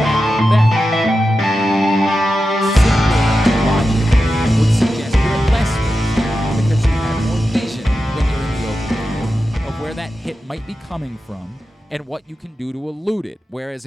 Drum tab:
CC |----------------|x---------------|----------------|----------------|
HH |----------------|--o-o-o-o-o-o-o-|o-o-o-o-o-o-o-o-|o-o-o-o-o-o-o-o-|
SD |----------------|----o-------o---|----o-------o---|----o-------o---|
T1 |----------------|----------------|----------------|----------------|
T2 |----------------|----------------|----------------|----------------|
FT |----------------|----------------|----------------|----------------|
BD |----------------|o-------o-----o-|o-------o-----o-|o-------o-----o-|

CC |----------------|
HH |o-o-o-o---------|
SD |----o---oo------|
T1 |-----------o----|
T2 |------------o---|
FT |--------------oo|
BD |o---------------|